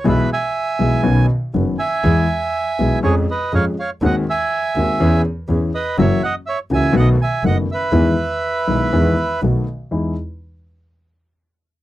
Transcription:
<<
  \new Staff \with { instrumentName = "Bandoneon" } { \time 4/4 \key e \major \tempo 4 = 122 << { e''8 gis''2 r4 gis''8~ | gis''2 cis''8 dis''8 eis''8 eis''8 | fis''8 gis''2 r4 dis''8 | e''8 fis''8 e''8 gis''8 fis''8 gis''8 fis''8 e''8~ |
e''2. r4 | r1 | } \\ { b'8 e''4. r4. e''8~ | e''2 gis'8 b'8 cis''8 cis''8 | dis''8 e''2 r4 b'8 | cis''8 dis''8 cis''8 e''8 dis''8 e''8 dis''8 b'8~ |
b'2. r4 | r1 | } >> }
  \new Staff \with { instrumentName = "Grand piano" } { \clef bass \time 4/4 \key e \major <b,, b, e gis b gis'>8 r4 <b,, b, e gis b gis'>8 <b,, b, dis b cis' fis'>8 r8 <fis,, fis, dis b cis' fis'>8 r8 | <e, e gis b gis'>8 r4 <b,, b, e gis b gis'>8 <eis, eis gis cis' gis'>8 r8 <eis, eis gis cis' gis'>8 r8 | <dis, dis gis bis fis'>8 r4 <dis, dis gis bis fis'>8 <e, e b cis' gis'>8 r8 <e, e b cis' gis'>8 r8 | <fis, e fis ais cis' fis'>8 r4 <cis, cis e ais cis' fis'>8 <b,, b, dis a b fis'>8 r8 <fis,, fis, dis a b fis'>8 r8 |
<e, dis e gis b e'>8 r4 <b,, b, dis gis b e'>8 <e, dis e gis b e'>8 r8 <b,, b, dis a b fis'>8 r8 | <e, gis dis' e'>8 r2. r8 | }
  \new Staff \with { instrumentName = "Double bass" } { \clef bass \time 4/4 \key e \major b,,8 r4 b,,8 b,,8 r8 fis,,8 r8 | e,8 r4 b,,8 eis,8 r8 eis,8 r8 | dis,8 r4 dis,8 e,8 r8 e,8 r8 | fis,,8 r4 cis,8 b,,8 r8 fis,,8 r8 |
e,8 r4 b,,8 e,8 r8 b,,8 r8 | e,8 r2. r8 | }
>>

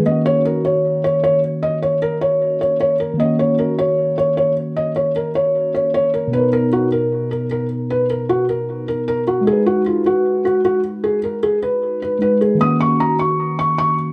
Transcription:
<<
  \new Staff \with { instrumentName = "Felt piano" } { \time 4/4 \key ees \minor \tempo 4 = 153 ees''8 des''8 bes'8 des''4 des''8 des''8 r8 | ees''8 des''8 bes'8 des''4 des''8 des''8 bes'8 | ees''8 des''8 bes'8 des''4 des''8 des''8 r8 | ees''8 des''8 bes'8 des''4 des''8 des''8 bes'8 |
b'8 ais'8 fis'8 ais'4 ais'8 ais'8 r8 | b'8 ais'8 fis'8 ais'4 ais'8 ais'8 fis'8 | aes'8 ges'8 f'8 ges'4 ges'8 ges'8 r8 | aes'8 bes'8 aes'8 ces''4 ces''8 ces''8 aes'8 |
ees'''8 des'''8 bes''8 des'''4 des'''8 des'''8 r8 | }
  \new Staff \with { instrumentName = "Tine electric piano" } { \time 4/4 \key ees \minor <ees bes des' ges'>1~ | <ees bes des' ges'>1 | <ees bes des' ges'>1~ | <ees bes des' ges'>1 |
<b, b dis' ais'>1~ | <b, b dis' ais'>1 | <aes ees' ges' ces''>1~ | <aes ees' ges' ces''>2. <aes ees' ges' ces''>4 |
<ees bes des' ges'>1 | }
>>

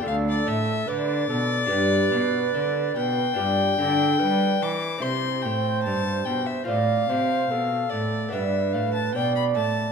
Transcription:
<<
  \new Staff \with { instrumentName = "Violin" } { \time 4/4 \key g \mixolydian \tempo 4 = 73 f''16 d''16 e''8 d''2~ d''8 g''8~ | g''4. d'''8 c'''8 g''8 a''8 g''16 e''16 | f''4. d''8 e''8 f''16 a''16 g''16 b''16 a''8 | }
  \new Staff \with { instrumentName = "Flute" } { \time 4/4 \key g \mixolydian a'4 b'8 a'8 b'2 | g'8 a'8 b'8 r8 c''2 | d''8 c''8 a'4 b'4 d''4 | }
  \new Staff \with { instrumentName = "Lute" } { \time 4/4 \key g \mixolydian <d' f' a'>2 <d' g' b'>2 | <d' f' b'>2 <c' e' c''>2 | <c' f' c''>2 <b d' d''>2 | }
  \new Staff \with { instrumentName = "Lute" } { \clef bass \time 4/4 \key g \mixolydian d,8 a,8 d8 b,8 g,8 b,8 d8 b,8 | g,8 d8 g8 e8 c8 a,8 g,8 b,8 | a,8 c8 b,8 a,8 g,8 a,8 b,8 a,8 | }
  \new Staff \with { instrumentName = "Cello" } { \clef bass \time 4/4 \key g \mixolydian d,8 a,8 d8 b,8 g,8 b,8 d8 b,8 | g,8 d8 g8 e8 c8 a,8 g,8 b,8 | a,8 c8 b,8 a,8 g,8 a,8 b,8 a,8 | }
>>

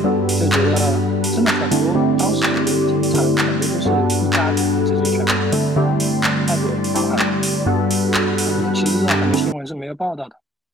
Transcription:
<<
  \new Staff \with { instrumentName = "String machine" } { \time 4/4 \key g \major \tempo 4 = 126 << { <fis'' b''>2.~ <fis'' b''>8 <d'' c'''>8~ | <d'' c'''>1 | <fis'' b''>2.~ <fis'' b''>8 <d'' c'''>8~ | <d'' c'''>1 |
<fis'' b''>2.~ <fis'' b''>8 <d'' c'''>8 | } \\ { g1~ | g1~ | g2.~ g8 g8~ | g1~ |
g1 | } >> }
  \new Staff \with { instrumentName = "Analog polysynth" } { \time 4/4 \key g \major <g, b d' fis' a'>2.~ <g, b d' fis' a'>8 <d a c' e' a'>8 | <d a c' e' g'>2~ <d a c' e' g'>8 <d a c' e' g'>4. | <g, b d' fis' a'>2.~ <g, b d' fis' a'>8 <d a c' e' a'>8 | <d a c' e' g'>2~ <d a c' e' g'>8 <d a c' e' g'>4. |
<g, b d' fis' a'>2.~ <g, b d' fis' a'>8 <d a c' e' a'>8 | }
  \new DrumStaff \with { instrumentName = "Drums" } \drummode { \time 4/4 r8 hho8 hc8 hho8 r8 hho8 hc8 hho8 | r8 hho8 hc16 hc16 hho8 r16 hho16 hho8 hc8 hho8 | r8 hho8 hc8 hho8 r8 hho8 hc8 hho8 | r8 hho8 hc8 hho8 r16 hho16 hho8 hc8 hho8 |
r8 hho8 hc8 hho8 r8 hho8 hc8 hho8 | }
>>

